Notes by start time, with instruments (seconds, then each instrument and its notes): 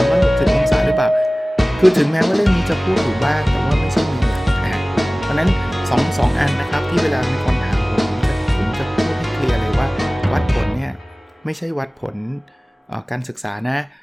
Already playing: fingered electric bass B1, overdriven electric guitar B2 D#3 F#3 B3 D#4, clean electric guitar F#4, soft synth lead C#5
0.00 overdriven electric guitar B4
0.22 fingered electric bass A#1, overdriven electric guitar F#3 B3 D#4 B4, clean electric guitar F#4 A#4, kick, ride
0.46 fingered electric bass B1, overdriven electric guitar B2 D#3 F#3 B3 D#4 B4, clean electric guitar F#4, soft synth lead D#5, kick, snare, crash
0.72 fingered electric bass B1, overdriven electric guitar F#3 B3 D#4 B4, clean electric guitar F#4, kick, snare
1.59 fingered electric bass B1, overdriven electric guitar F#3 B3 D#4 B4, clean electric guitar F#4, kick, snare, crash
1.84 snare
1.96 snare
2.21 snare
2.33 snare
2.46 fingered electric bass F#1, overdriven electric guitar F#3 A#3 C#4 F#4 A#4, kick, crash
2.71 fingered electric bass F#1, overdriven electric guitar C#4 F#4 A#4, clean electric guitar F4 G#4, ride
2.95 fingered electric bass F#1, overdriven electric guitar A#3 C#4 F#4 A#4, snare, ride
3.20 fingered electric bass G#1, overdriven electric guitar C#4 F#4 A#4, ride
3.46 fingered electric bass F#1, overdriven electric guitar F#3 A#3 C#4 F#4 A#4, kick, ride
3.71 fingered electric bass F#1, overdriven electric guitar C#4 F#4 A#4, clean electric guitar F4 G#4, kick, ride
3.96 fingered electric bass F#1, overdriven electric guitar A#3 C#4 F#4 A#4, snare, ride
4.22 fingered electric bass F1, overdriven electric guitar C#4 F#4 A#4, clean electric guitar D#4, kick, open hi-hat, ride
4.46 fingered electric bass F#1, overdriven electric guitar F#3 A#3 C#4 F#4 A#4, kick, hi-hat pedal, ride
4.71 fingered electric bass F#1, overdriven electric guitar C#4 F#4 A#4, clean electric guitar F4 G#4, ride
4.96 fingered electric bass F#1, overdriven electric guitar A#3 C#4 F#4 A#4, snare, ride
5.21 fingered electric bass G#1, overdriven electric guitar C#4 F#4 A#4, ride
5.47 fingered electric bass F#1, overdriven electric guitar F#3 A#3 C#4 F#4 A#4, kick, ride
5.71 fingered electric bass F#1, overdriven electric guitar C#4 F#4 A#4, clean electric guitar F4 G#4, ride
5.97 fingered electric bass F#1, overdriven electric guitar A#3 C#4 F#4 A#4, clean electric guitar D#4, snare, ride
6.22 fingered electric bass F#1, overdriven electric guitar D#4 F#4 B4, kick, open hi-hat, ride
6.47 overdriven electric guitar F#3 B3 D#4 F#4 B4, hi-hat pedal, ride
6.72 fingered electric bass F#1, overdriven electric guitar D#4 F#4 B4, clean electric guitar A#4, ride
6.96 fingered electric bass F#1, overdriven electric guitar B3 D#4 F#4 B4, clean electric guitar G#4, snare, ride
7.21 fingered electric bass F#1, overdriven electric guitar D#4 F#4 B4, clean electric guitar G#4, snare, ride
7.47 fingered electric bass F#1, overdriven electric guitar F#3 B3 D#4 F#4 B4, kick, ride
7.72 fingered electric bass F#1, overdriven electric guitar D#4 F#4 B4, clean electric guitar F4 G#4, kick, ride
7.97 fingered electric bass F#1, overdriven electric guitar B3 D#4 F#4 B4, snare, ride
8.22 fingered electric bass F1, overdriven electric guitar D#4 F#4 B4, kick, open hi-hat, ride
8.48 fingered electric bass F#1, overdriven electric guitar F#3 B3 D#4 F#4 B4, clean electric guitar A#4, kick, hi-hat pedal, ride
8.72 fingered electric bass F#1, overdriven electric guitar D#4 F#4 B4, clean electric guitar F4 G#4, ride
8.98 fingered electric bass F#1, overdriven electric guitar B3 D#4 F#4 B4, snare, ride
9.22 fingered electric bass G#1, clean electric guitar C#4 F4, overdriven electric guitar D#4 F#4 B4, ride
9.48 fingered electric bass F#1, overdriven electric guitar F#3 B3 D#4 F#4 B4, kick, ride
9.73 fingered electric bass F#1, clean electric guitar C#4 F4, overdriven electric guitar D#4 F#4 B4, kick, ride
9.98 fingered electric bass F#1, overdriven electric guitar B3 D#4 F#4 B4, snare
10.22 fingered electric bass F#1, overdriven electric guitar D#4 F#4 B4, mid tom
10.36 floor tom
10.49 fingered electric bass G#1, overdriven electric guitar G#2 D#3 F#3 B3 D#4 B4, kick, crash